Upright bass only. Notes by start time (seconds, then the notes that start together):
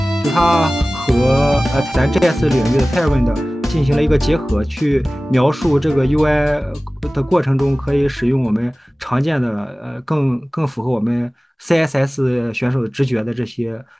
Already playing: G2
0.39 F2
0.81 G2
1.09 G1
1.52 A#1
1.94 D2
2.37 A#1
2.79 D2
3.08 G1
3.64 A#1
4.07 F1
4.48 D2
4.91 C2
5.05 G2
5.62 F1
6.04 F1
6.61 G1
7.03 A1
7.60 C2
8.02 G1
8.45 E2
8.87 D2
9.01 A2
9.58 G1
10.01 G1
10.58 A1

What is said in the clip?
就是它和呃咱 JS 领域的 Tailwind 进行了一个结合，去描述这个 UI 的过程中可以使用我们常见的呃更更符合我们 CSS 选手的直觉的这些